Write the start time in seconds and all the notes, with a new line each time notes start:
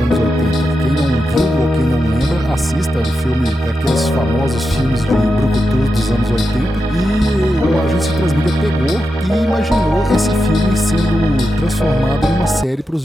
Already playing: C#5 E5
0.10 D#2 D#3 B3 D#4 G#4 D#5
0.53 tambourine
0.97 tambourine
1.34 D#3 A#3 D#4 F#4 G4 D#5, tambourine
1.39 D#2 G4 D#5
2.21 C#2, tambourine
2.63 D#2
3.05 tambourine
3.46 tambourine
3.86 D#3 A#3 D#4 G4 C5, tambourine
3.96 C#5
4.71 G1, tambourine
5.08 G#2 B3 D#4
5.12 G#1 A#3 D#4 G#4 D#5
5.19 B3
5.54 tambourine
5.96 tambourine
6.38 A#4 D#5, tambourine
6.59 C#5 G5
6.80 D#5 G#5
6.99 D#5 E5 A#5
7.21 C#2 D#5, tambourine
7.41 B5
7.61 D#2 D#3 A#3 D#4 G4 C#5
7.65 G4 B4
7.74 C#5
8.05 tambourine
8.47 tambourine
8.88 tambourine
9.30 A#4 C#5 D#5 G5
9.50 A#4 C#5 D#5 G5
9.71 G1 G4 C#5 D#5 A#5, tambourine
9.92 D#4 A#4 C#5 G5
10.10 G#2 B3 D#4 G#4 D#5
10.14 G#1 B3 D#4 G#4 D#5
10.55 tambourine
10.98 tambourine
11.39 A#4 D#5, tambourine
11.61 C#5 G5
11.80 A#4 D#5
12.00 D#5 G#5
12.22 G1 C#5 G5, tambourine
12.44 A#4 D#5 G#5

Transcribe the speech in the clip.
anos 80. Quem não viu ou quem não lembra, assista. É um filme, é aqueles famosos filmes de brucutus dos anos 80. E o Agência Transmídia pegou e imaginou esse filme sendo transformado numa série para os